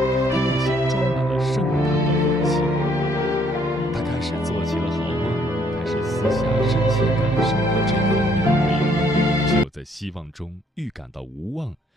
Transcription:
0.00 1.68 C2 soft
0.00 1.28 C3 soft
0.00 1.68 C3 soft
0.00 0.52 G3 soft
0.00 1.32 G3 soft
0.00 0.66 G4 soft
0.00 0.30 C5 medium
0.32 0.87 E4 soft
0.32 0.66 D5 medium
0.65 1.22 G4 soft
0.65 1.00 E5 medium
1.01 1.57 C5 soft
1.35 1.71 G4 soft
1.54 3.88 D3 soft
1.58 3.90 F3 soft
1.62 3.92 A#3 soft
1.67 3.89 D3 soft
1.67 3.95 F4 soft
1.71 3.90 D2 soft
1.71 2.39 A4 medium
2.08 2.65 F3 soft
2.42 3.02 F4 soft
2.42 2.79 A#4 soft
2.79 3.40 A#3 soft
2.79 3.54 G4 medium
3.16 3.78 A#4 soft
3.55 3.94 F4 soft
3.76 6.17 E3 soft
3.80 6.19 G#3 soft
3.85 6.22 B3 soft
3.89 7.79 E4 soft
3.93 4.99 E2 soft
3.93 6.20 E2 soft
3.93 5.82 D4 soft
4.33 4.94 G#3 soft
4.72 5.33 E4 soft
5.09 5.45 B2 soft
5.09 5.70 G#4 soft
5.48 5.86 A2 soft
5.48 5.84 B4 soft
5.85 6.23 G#2 soft
5.85 6.21 B2 soft
5.85 6.20 D4 soft
5.85 6.23 G#4 soft
5.85 6.20 B4 soft
5.85 6.21 B4 soft
6.22 8.41 A1 soft
6.22 7.24 A1 soft
6.22 8.48 A2 soft
6.22 7.37 C3 soft
6.22 6.31 A3 soft
6.22 7.37 E4 medium
6.22 6.31 G4 soft
6.22 7.38 C5 soft
6.22 7.34 C5 soft
6.60 6.68 A3 soft
6.60 7.73 A3 soft
6.60 6.68 G4 soft
6.99 8.48 E3 soft
6.99 7.08 A3 soft
6.99 7.08 G4 soft
7.37 8.33 A1 soft
7.37 8.46 G3 medium
7.37 8.08 G3 soft
7.37 8.41 A3 soft
7.37 7.45 A3 soft
7.37 8.41 E4 soft
7.37 7.45 G4 soft
7.37 8.45 C5 medium
7.37 8.46 G5 soft
7.37 8.42 G5 medium
7.74 7.82 A3 soft
7.74 9.50 A3 soft
7.74 7.82 G4 soft
8.09 8.48 G3 soft
8.09 8.18 A3 soft
8.09 8.18 G4 soft
8.44 9.63 D2 soft
8.44 9.38 D2 medium
8.44 9.63 D3 soft
8.44 9.63 F3 medium
8.44 8.53 A3 soft
8.44 8.53 F4 soft
8.44 9.63 A4 medium
8.44 9.63 F5 medium
8.80 8.88 A3 soft
8.80 9.63 D4 soft
8.80 8.88 F4 soft
9.15 9.63 F3 soft
9.15 9.23 A3 soft
9.15 9.23 F4 soft
9.49 9.63 D2 medium
9.49 9.63 F3 soft
9.49 9.57 A3 soft
9.49 9.63 A3 soft
9.49 9.58 F4 soft

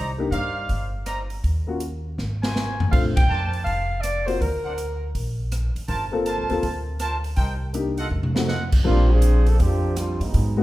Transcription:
0.00 0.30 C2 medium
0.00 0.11 D#4 medium
0.00 0.11 C5 medium
0.00 0.11 D5 medium
0.00 0.11 A#5 medium
0.18 0.30 A#3 medium
0.18 0.30 D4 medium
0.18 0.31 D#4 medium
0.18 0.31 G4 medium
0.31 0.66 G2 medium
0.31 0.88 D#4 medium
0.31 0.88 C5 medium
0.31 0.88 D5 medium
0.31 0.88 F5 medium
0.31 closed hi-hat soft
0.69 1.40 G1 medium
0.69 kick soft
0.69 open hi-hat soft
1.06 1.22 D#4 medium
1.06 1.22 C5 medium
1.06 1.22 D5 medium
1.06 1.22 A#5 medium
1.06 cross-stick medium
1.06 closed hi-hat soft
1.30 open hi-hat soft
1.44 2.14 D#2 medium
1.44 kick soft
1.44 open hi-hat soft
1.67 1.79 A#3 soft
1.67 1.79 C#4 soft
1.67 1.79 F4 soft
1.67 1.80 F#4 medium
1.80 closed hi-hat soft
2.18 2.88 G#1 medium
2.18 snare soft
2.42 2.89 F#4 medium
2.42 2.89 A#4 medium
2.42 2.89 C5 medium
2.42 2.89 G#5 medium
2.42 snare medium
2.56 snare medium
2.80 floor tom medium
2.92 3.27 A#1 medium
2.92 3.14 A3 medium
2.92 3.14 C4 medium
2.92 3.14 D4 medium
2.92 3.14 F4 medium
2.92 3.03 F5 medium
2.92 kick medium
2.92 crash medium
3.16 3.51 G5 medium
3.16 kick medium
3.16 ride medium
3.29 3.63 F2 medium
3.29 3.86 D4 medium
3.29 3.86 A#4 medium
3.29 3.86 C5 medium
3.29 3.86 A5 medium
3.53 open hi-hat soft
3.64 4.37 F1 medium
3.64 3.99 F5 medium
3.64 kick soft
3.64 open hi-hat soft
4.01 4.26 D5 medium
4.01 cross-stick medium
4.01 closed hi-hat medium
4.26 4.38 A#3 medium
4.26 4.39 C4 soft
4.26 4.39 F4 soft
4.26 4.39 F#4 medium
4.26 4.40 C5 medium
4.26 open hi-hat soft
4.41 5.11 D2 medium
4.41 5.15 A#4 medium
4.41 kick soft
4.41 open hi-hat soft
4.64 4.73 D4 medium
4.64 4.73 A#4 medium
4.64 4.73 C5 medium
4.64 4.73 F#5 medium
4.78 closed hi-hat soft
5.15 5.72 A#1 medium
5.15 kick soft
5.15 open hi-hat soft
5.52 cross-stick medium
5.52 closed hi-hat soft
5.75 muted upright bass stroke soft
5.75 open hi-hat soft
5.88 6.35 G1 medium
5.88 6.05 F4 medium
5.88 6.05 A#4 medium
5.88 6.05 C5 medium
5.88 6.05 A5 medium
5.88 kick soft
5.88 open hi-hat soft
6.12 6.47 A#3 medium
6.12 6.48 C4 medium
6.12 6.48 F4 medium
6.12 6.48 A4 medium
6.26 6.82 F4 medium
6.26 6.83 A#4 medium
6.26 6.83 C5 medium
6.26 6.83 A5 medium
6.26 closed hi-hat soft
6.38 6.50 C2 medium
6.49 6.62 D2 medium
6.49 6.61 A#3 medium
6.49 6.62 C4 medium
6.49 6.62 F4 medium
6.49 6.62 A4 medium
6.49 open hi-hat soft
6.63 7.34 D2 medium
6.63 kick soft
6.63 open hi-hat soft
6.99 7.17 F4 medium
6.99 7.17 A#4 medium
6.99 7.16 C5 medium
6.99 7.16 A5 medium
6.99 cross-stick medium
6.99 closed hi-hat medium
7.24 open hi-hat soft
7.36 8.08 C2 medium
7.36 7.53 D#4 medium
7.36 7.53 A#4 medium
7.36 7.53 C5 medium
7.36 7.53 G5 medium
7.36 kick soft
7.36 open hi-hat soft
7.73 7.96 A#3 medium
7.73 7.96 D4 soft
7.73 7.96 D#4 soft
7.73 7.96 G4 medium
7.73 closed hi-hat soft
7.97 8.07 F4 medium
7.97 8.07 A4 medium
7.97 8.07 D#5 medium
7.97 8.07 F#5 medium
7.97 open hi-hat soft
8.11 8.82 F2 medium
8.11 mid tom soft
8.23 mid tom medium
8.34 8.47 A3 medium
8.34 8.47 C4 medium
8.34 8.47 D#4 soft
8.34 8.47 F#4 medium
8.34 snare medium
8.48 8.64 F4 medium
8.48 8.64 A4 medium
8.48 8.65 D#5 medium
8.48 8.65 F#5 medium
8.48 snare soft
8.72 kick medium
8.72 crash medium
8.84 9.56 A#1 medium
8.84 9.88 F3 medium
8.84 9.08 G3 medium
8.84 9.88 A#3 medium
8.84 9.88 C4 medium
8.84 9.08 C4 medium
8.84 9.89 D4 medium
8.84 9.09 D4 medium
8.84 9.89 F4 medium
8.84 9.08 F4 loud
8.84 kick soft
9.11 9.47 F3 medium
9.11 9.48 C4 medium
9.11 9.47 D4 medium
9.11 9.48 G#4 loud
9.22 closed hi-hat medium
9.46 9.60 F3 medium
9.46 9.61 A#3 medium
9.46 9.60 D4 medium
9.46 9.61 A4 medium
9.46 open hi-hat soft
9.60 10.17 F2 medium
9.60 9.97 F3 medium
9.60 9.96 C4 medium
9.60 9.95 D4 medium
9.60 9.98 G4 medium
9.60 kick soft
9.60 open hi-hat soft
9.96 10.21 G3 medium
9.96 10.21 C4 medium
9.96 10.21 D4 medium
9.96 10.21 F4 medium
9.96 cross-stick medium
9.96 closed hi-hat medium
10.20 10.33 G2 medium
10.20 10.59 F#3 medium
10.20 10.59 G#3 medium
10.20 10.59 B3 medium
10.20 10.59 D#4 medium
10.20 open hi-hat soft
10.34 10.63 G#2 medium
10.34 kick soft
10.34 open hi-hat soft
10.57 10.63 G#3 medium
10.57 10.63 A#3 medium
10.57 10.63 B3 medium
10.57 10.63 D#4 medium
10.57 10.63 F#4 medium

